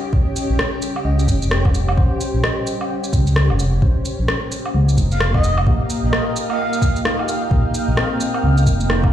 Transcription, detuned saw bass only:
0.13 A#1
0.50 A#1
1.05 C#2
1.28 F1
1.97 A#1
2.34 A#1
3.13 C#2
3.49 F1
3.73 F1
3.82 A#1
4.19 A#1
4.74 C#2
4.98 F1
5.67 A#1
6.03 A#1
7.51 A#1
7.88 A#1
8.44 C#2
8.66 F1

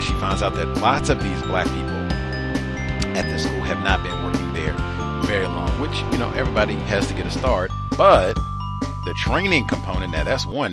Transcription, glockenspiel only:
0.09 D6
0.30 E6
0.54 E6
1.19 G6
1.43 E6
1.88 G6
2.10 A6
2.33 A6
2.77 C7
3.23 A6
3.67 D6
3.90 E6
4.10 E6
4.77 F6
5.00 D6
5.21 C6
5.43 B5
7.70 D6
8.13 E6
8.36 D6
8.60 B5
9.03 B5
9.26 G5
9.48 B5
9.93 B5
10.08 C6
10.16 B5

